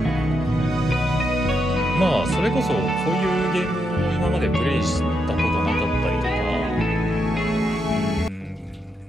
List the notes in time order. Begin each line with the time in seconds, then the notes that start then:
Already playing: A3 C#4
0.03 B1 B2 D#3 F#3 B3 F#4 B4 D#5 F#5 D#6
0.07 D#4 B4
0.33 B3
0.47 A1
0.61 D#4
0.89 B1 F#4 B4
1.16 F#3 B3 D#4 B4 D#5
1.45 F#1 F#4 C#5
1.72 F#3 B3 D#4 B4
1.76 B4
2.01 B3
2.28 D2 D3 F#3 D4 F#4 A4 D5 F#5 D6
2.32 A4
2.57 A3
2.85 D4 A4
3.13 F#4
3.40 F#3 A3 D4 F#4 A4
3.69 A1 F#4
3.96 F#1 F#3 D4 F#4 A4
4.25 D2 A3
4.52 E2 D#3 E3 G#3 B3 D#4 G#4 B4 C#5 D#5 G#5 D#6
4.82 B3
4.95 D#2
5.08 G#3 B3 D#4 G#4
5.38 E2 G#4 B4
5.64 G#3 B3 D#4 G#4 B4
5.93 B1 G#4
6.08 A4
6.20 G#3 B3 D#4 G#4
6.24 G#4
6.50 B3
6.68 F#4
6.77 A1 E3 A3 C#4 E4 E5 C#6
6.81 A4
7.06 A3
7.33 A3 C#4 E4 G#4
7.62 F#4
7.76 G#4
7.89 A3 C#4 E4 G#4
8.18 E2 G#4